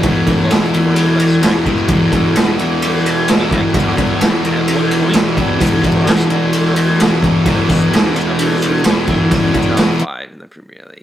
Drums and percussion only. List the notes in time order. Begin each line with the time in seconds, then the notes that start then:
0.03 kick, ride
0.27 kick, ride
0.51 snare, ride
0.74 ride
0.96 ride
1.19 ride
1.43 snare, ride
1.66 kick, ride
1.88 kick, ride
2.12 kick, ride
2.36 snare, ride
2.59 ride
2.82 ride
3.06 ride
3.28 snare, ride
3.51 kick, ride
3.74 kick, ride
3.97 kick, ride
4.21 snare, ride
4.45 ride
4.68 ride
4.91 ride
5.13 snare, ride
5.37 kick, ride
5.61 kick, ride
5.84 kick, ride
6.07 snare, ride
6.30 ride
6.53 ride
6.76 ride
7.00 snare, ride
7.23 kick, ride
7.46 kick, ride
7.69 kick, ride
7.93 snare, ride
8.16 ride
8.39 ride
8.62 ride
8.84 snare, ride
9.07 kick, ride
9.31 kick, ride
9.54 kick, ride
9.77 snare, ride
9.99 ride